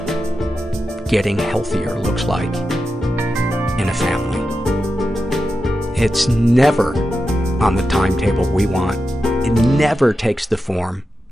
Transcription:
Already playing: upright bass D2, steel-string acoustic guitar F3 A3 F4
0.07 ukulele E4 F4 A4 D5, steel-string acoustic guitar A4, snare, shaker
0.24 shaker
0.39 upright bass D2, steel-string acoustic guitar E4, ukulele E4 F4 A4 D5, kick, shaker
0.55 ukulele E4 F4 D5, shaker
0.73 upright bass D2, steel-string acoustic guitar A3, kick, shaker
0.88 ukulele E4 F4 D5, shaker
1.06 steel-string acoustic guitar E4, kick, shaker
1.22 shaker
1.37 steel-string acoustic guitar A3, ukulele E4 F4 A4 D5, snare, shaker
1.55 shaker
1.71 upright bass F1, ukulele E4 F4 A4 D5, steel-string acoustic guitar A4, shaker
1.87 ukulele E4 F4 D5, shaker
2.04 upright bass A#1, steel-string acoustic guitar F3, ukulele D4 F4 A#4 C5, kick, shaker
2.20 ukulele D4 F4 C5, shaker
2.37 steel-string acoustic guitar C4, ukulele D4 F4 A#4 C5, shaker
2.52 ukulele D4 F4 C5, shaker
2.69 ukulele D4 F4 A#4 C5, snare, shaker
2.86 shaker
3.01 upright bass A#1, steel-string acoustic guitar D4, ukulele D4 F4 A#4 C5, kick, shaker
3.18 pedal steel guitar F4 A#4, shaker
3.35 upright bass A#1, steel-string acoustic guitar C4, pedal steel guitar G4 C5, shaker
3.51 ukulele D4 F4 C5, pedal steel guitar A4 D5, shaker
3.68 steel-string acoustic guitar D4, kick, shaker
3.84 pedal steel guitar C5 F5, shaker
3.99 steel-string acoustic guitar C4, ukulele D4 F4 A#4 C5, snare, shaker
4.17 shaker
4.33 upright bass D2, ukulele D4 F4 A#4 C5, steel-string acoustic guitar A#4, shaker
4.48 ukulele D4 C5, shaker
4.65 upright bass G1, steel-string acoustic guitar G3, ukulele D4 G4 A4 A#4, kick, shaker
4.82 ukulele D4 G4 A#4, shaker
4.98 steel-string acoustic guitar A#3, ukulele D4 G4 A4 A#4, shaker
5.15 ukulele D4 G4 A#4, shaker
5.30 ukulele D4 G4 A4 A#4, steel-string acoustic guitar A4, snare, shaker
5.49 shaker
5.63 upright bass G1, ukulele D4 G4 A4 A#4, steel-string acoustic guitar D4, kick, shaker
5.82 shaker
5.97 upright bass G1, steel-string acoustic guitar A#3, kick, shaker
6.12 ukulele D4 G4 A#4, shaker
6.30 steel-string acoustic guitar D4, kick, shaker
6.47 shaker
6.62 steel-string acoustic guitar A#3, ukulele D4 G4 A4 A#4, snare, shaker
6.80 shaker
6.94 upright bass C2, steel-string acoustic guitar F3, ukulele C4 F4 G4 A#4, kick, shaker
7.11 ukulele C4 F4 A#4, shaker
7.27 upright bass C2, steel-string acoustic guitar F3, ukulele C4 F4 G4 A#4, shaker
7.45 shaker
7.59 steel-string acoustic guitar A#3, ukulele C4 F4 G4 A#4, kick, shaker
7.76 ukulele C4 F4 A#4, snare, shaker
7.92 ukulele C4 F4 G4 A#4, steel-string acoustic guitar G4, snare, shaker
8.10 shaker
8.25 upright bass C2, ukulele C4 F4 G4 A#4, steel-string acoustic guitar F4, kick, shaker
8.43 shaker
8.58 upright bass C2, steel-string acoustic guitar A#3, kick, shaker
8.74 ukulele C4 F4 A#4, shaker
8.91 steel-string acoustic guitar F4, shaker
9.08 shaker
9.23 steel-string acoustic guitar A#3, ukulele C4 F4 G4 A#4, shaker
9.41 shaker
9.56 upright bass D2, steel-string acoustic guitar F3 A3 E4 A4, ukulele E4 F4 A4 D5, kick, crash, shaker

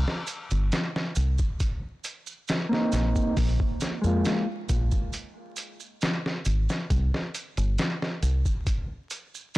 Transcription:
0.08 snare
0.27 closed hi-hat, maracas
0.51 fingered electric bass G1, closed hi-hat, maracas
0.72 snare, closed hi-hat, maracas
0.96 snare
1.15 fingered electric bass C2, closed hi-hat, maracas
1.38 kick, maracas
1.60 kick, closed hi-hat, maracas
2.04 closed hi-hat, maracas
2.27 maracas
2.48 snare, closed hi-hat, maracas
2.69 clean electric guitar A#3 C4, snare
2.74 clean electric guitar D#4
2.92 fingered electric bass A#1, snare, closed hi-hat, maracas
3.16 kick, maracas
3.37 fingered electric bass A#1, kick, open hi-hat, maracas
3.60 kick
3.80 snare, closed hi-hat, maracas
4.02 fingered electric bass F2, clean electric guitar G#3 A#3, maracas
4.06 clean electric guitar F4
4.25 snare, closed hi-hat, maracas
4.69 fingered electric bass A#1, kick, closed hi-hat, maracas
4.91 kick, maracas
5.13 closed hi-hat, maracas
5.56 closed hi-hat, maracas
5.80 maracas
6.01 snare, closed hi-hat, maracas
6.26 snare
6.45 fingered electric bass G#1, closed hi-hat, maracas
6.69 snare, maracas
6.90 fingered electric bass C2, kick, closed hi-hat, maracas
7.14 snare
7.35 closed hi-hat, maracas
7.57 fingered electric bass G1, closed hi-hat, maracas
7.78 snare, closed hi-hat, maracas
8.02 snare
8.23 fingered electric bass C2, closed hi-hat, maracas
8.46 kick, maracas
8.67 kick, closed hi-hat, maracas
9.10 closed hi-hat, maracas
9.35 maracas
9.54 maracas

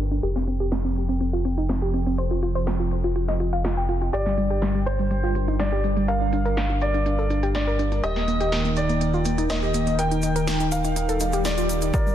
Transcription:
Already playing: analog synth bass G1, analog synth pad G3 D4 A#4 G5
0.11 synth pluck D4, closed hi-hat, shaker
0.23 analog synth bass F1, analog synth pad F3 C4 A4, synth pluck G4, closed hi-hat, shaker
0.36 synth pluck C4, snare
0.46 synth pluck C4, closed hi-hat, shaker
0.60 synth pluck G4, closed hi-hat, shaker
0.72 synth pluck C4, snare, closed hi-hat
0.84 synth pluck C4, closed hi-hat
0.96 closed hi-hat, shaker
1.09 synth pluck C4, closed hi-hat, shaker
1.21 synth pluck C4, closed hi-hat, shaker
1.33 synth pluck F4, shaker
1.45 synth pluck C4, closed hi-hat, shaker
1.58 synth pluck D#4, closed hi-hat, shaker
1.69 synth pluck C4, snare, closed hi-hat
1.82 synth pluck G4, shaker
1.94 synth pluck C4, closed hi-hat, shaker
2.06 synth pluck C4, closed hi-hat, shaker
2.18 synth pluck C5, closed hi-hat, shaker
2.30 synth pluck F4, closed hi-hat, shaker
2.43 synth pluck F4, closed hi-hat, shaker
2.55 synth pluck C5, closed hi-hat, shaker
2.67 synth pluck F4, snare, closed hi-hat
2.79 synth pluck F4, closed hi-hat, shaker
2.91 closed hi-hat, shaker
3.03 synth pluck F4, closed hi-hat, shaker
3.15 synth pluck F4, closed hi-hat, shaker
3.28 synth pluck D#5, snare, shaker
3.40 synth pluck F4, closed hi-hat, shaker
3.53 synth pluck F5, closed hi-hat, shaker
3.64 synth pluck F4, snare, closed hi-hat, shaker
3.77 synth pluck G5, shaker
3.89 synth pluck F4, closed hi-hat, shaker
4.02 synth pluck F4, closed hi-hat, shaker
4.13 analog synth bass G1, analog synth pad G3 D4 A#4 G5, synth pluck G4, grand piano D5, closed hi-hat, shaker
4.26 synth pluck G3, snare, shaker
4.38 synth pluck G3, closed hi-hat, shaker
4.50 synth pluck G4, closed hi-hat, shaker
4.62 synth pluck G3, snare, closed hi-hat, shaker
4.75 synth pluck G3, closed hi-hat, shaker
4.86 grand piano C5, closed hi-hat, shaker
4.99 synth pluck G3, closed hi-hat, shaker
5.11 synth pluck G3, closed hi-hat, shaker
5.24 synth pluck F4, shaker
5.35 synth pluck G3, closed hi-hat, shaker
5.48 synth pluck D#4, closed hi-hat, shaker
5.59 synth pluck G3, grand piano D5, snare, closed hi-hat, shaker
5.72 synth pluck G4, shaker
5.84 synth pluck G3, closed hi-hat, shaker
5.96 synth pluck G3, closed hi-hat, shaker
6.08 synth pluck A#4, grand piano F5, analog synth pad F5, closed hi-hat, shaker
6.21 synth pluck D4, shaker
6.32 synth pluck D4, closed hi-hat, shaker
6.45 synth pluck A#4, closed hi-hat, shaker
6.57 synth pluck D4, snare, closed hi-hat, shaker
6.69 synth pluck D4, closed hi-hat, shaker
6.80 grand piano D5, closed hi-hat, shaker
6.94 synth pluck D4, closed hi-hat, shaker
7.06 synth pluck D4, closed hi-hat, shaker
7.18 synth pluck A4, shaker
7.30 synth pluck D4, closed hi-hat, shaker
7.43 synth pluck G4, closed hi-hat, shaker
7.55 synth pluck D4, grand piano D5, snare, closed hi-hat, shaker
7.67 synth pluck A#4, shaker
7.79 synth pluck D4, closed hi-hat, shaker
7.92 synth pluck D4, closed hi-hat, shaker
8.03 analog synth bass D#1, analog synth pad D#3 D#4 G5, synth pluck G4, grand piano D#5, closed hi-hat, shaker
8.16 synth pluck A#3, snare, shaker
8.28 synth pluck A#3, closed hi-hat, shaker
8.41 synth pluck G4, closed hi-hat, shaker
8.52 synth pluck A#3, snare, closed hi-hat, shaker
8.65 synth pluck A#3, closed hi-hat, shaker
8.76 grand piano D5, closed hi-hat, shaker
8.89 synth pluck A#3, closed hi-hat, shaker
9.01 synth pluck A#3, closed hi-hat, shaker
9.14 synth pluck F4, shaker
9.25 synth pluck A#3, closed hi-hat, shaker
9.38 synth pluck D#4, closed hi-hat, shaker
9.49 synth pluck A#3, grand piano D#5, snare, closed hi-hat, shaker
9.62 synth pluck G4, shaker
9.74 synth pluck A#3, closed hi-hat, shaker
9.87 synth pluck A#3, closed hi-hat, shaker
9.99 synth pluck A#4, grand piano G5, closed hi-hat, shaker
10.11 synth pluck D#4, closed hi-hat, shaker
10.22 synth pluck D#4, closed hi-hat, shaker
10.36 synth pluck A#4, closed hi-hat, shaker
10.47 synth pluck D#4, snare, closed hi-hat, shaker
10.60 synth pluck D#4, closed hi-hat, shaker
10.72 grand piano F5, closed hi-hat, shaker
10.84 synth pluck D#4, closed hi-hat, shaker
10.96 synth pluck D#4, closed hi-hat, swell, shaker
11.09 synth pluck A4, closed hi-hat, shaker
11.20 synth pluck D#4, closed hi-hat, shaker
11.32 synth pluck G4, closed hi-hat, shaker
11.45 synth pluck D#4, grand piano D5, snare, closed hi-hat, shaker
11.58 synth pluck F4, closed hi-hat, shaker
11.69 synth pluck D#4, closed hi-hat, shaker
11.81 synth pluck D#4, closed hi-hat, shaker
11.94 analog synth bass G1, analog synth pad A#3 D4 G4, synth pluck G4, grand piano A#4 D5, kick, closed hi-hat, riser, shaker
12.06 synth pluck G3, shaker

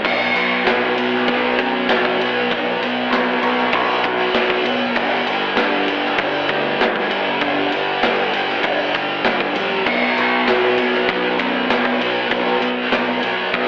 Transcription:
0.02 fingered electric bass B1, distorted electric guitar B2 F#3 B3, kick, crash
0.34 fingered electric bass B1, distorted electric guitar F#3 B3, ride
0.64 distorted electric guitar B2 F#3 B3, fingered electric bass B2, snare, ride
0.97 distorted electric guitar F#3 B3, ride
1.14 snare
1.27 fingered electric bass B1, distorted electric guitar B2 F#3 B3, kick, ride
1.58 fingered electric bass F#2, distorted electric guitar B3, kick, ride
1.62 distorted electric guitar F#3
1.89 fingered electric bass F#1, distorted electric guitar B2 F#3, snare, ride
1.93 distorted electric guitar B3
2.05 kick
2.19 fingered electric bass B1, distorted electric guitar F#3 B3, ride
2.51 fingered electric bass B1, distorted electric guitar B2 F#3 B3, kick, ride
2.81 fingered electric bass B1, distorted electric guitar B3, ride
2.85 distorted electric guitar F#3
3.11 fingered electric bass B1, distorted electric guitar B2 F#3, snare, ride
3.16 distorted electric guitar B3
3.41 fingered electric bass B1, distorted electric guitar B3, ride
3.46 distorted electric guitar F#3
3.58 snare
3.73 fingered electric bass B1, distorted electric guitar B2 F#3 B3, kick, ride
4.04 distorted electric guitar F#3 B3, kick, ride
4.34 fingered electric bass B1, distorted electric guitar B2 F#3 B3, snare, ride
4.50 kick
4.65 fingered electric bass F#1, distorted electric guitar F#3 B3, ride
4.95 fingered electric bass G1, distorted electric guitar G2 D3 G3, kick, ride
5.26 fingered electric bass G1, distorted electric guitar D3 G3, ride
5.56 fingered electric bass G2, distorted electric guitar G2, snare, ride
5.60 distorted electric guitar D3 G3
5.88 distorted electric guitar D3 G3, ride
6.04 snare
6.18 fingered electric bass G1, distorted electric guitar G2 D3 G3, kick, ride
6.49 fingered electric bass D2, distorted electric guitar D3 G3, kick, ride
6.80 fingered electric bass D2, distorted electric guitar G2 D3 G3, snare, ride
6.96 kick
7.11 fingered electric bass G1, distorted electric guitar D3 G3, ride
7.41 fingered electric bass G1, distorted electric guitar G2 D3 G3, kick, ride
7.72 fingered electric bass G1, distorted electric guitar D3 G3, ride
8.02 fingered electric bass G1, distorted electric guitar G2 D3 G3, snare, ride
8.33 fingered electric bass G1, distorted electric guitar D3 G3, ride
8.49 snare
8.62 fingered electric bass G1, distorted electric guitar G2 D3 G3, kick, ride
8.93 distorted electric guitar D3 G3, kick, ride
9.24 fingered electric bass G1, distorted electric guitar G2 D3 G3, snare, ride
9.40 kick
9.54 fingered electric bass A#1, distorted electric guitar D3 G3, ride
9.84 fingered electric bass B1, distorted electric guitar B2 F#3 B3, kick, crash
10.17 fingered electric bass B1, distorted electric guitar F#3 B3, ride
10.47 distorted electric guitar B2 F#3 B3, fingered electric bass B2, snare, ride
10.78 distorted electric guitar B3, ride
10.82 distorted electric guitar F#3
10.93 snare
11.08 fingered electric bass B1, distorted electric guitar B2 F#3, kick, ride
11.12 distorted electric guitar B3
11.38 fingered electric bass F#2, distorted electric guitar F#3 B3, kick, ride
11.67 fingered electric bass F#1, distorted electric guitar B2 F#3 B3, snare, ride
11.85 kick
11.98 fingered electric bass B1, distorted electric guitar F#3 B3, ride
12.27 fingered electric bass B1, distorted electric guitar B2 F#3 B3, ride
12.31 kick
12.59 fingered electric bass B1, distorted electric guitar F#3 B3, ride
12.89 fingered electric bass B1, distorted electric guitar B2 F#3 B3, snare, ride
13.21 fingered electric bass B1, distorted electric guitar F#3 B3, ride
13.53 fingered electric bass B1, distorted electric guitar B2 F#3 B3, kick, ride

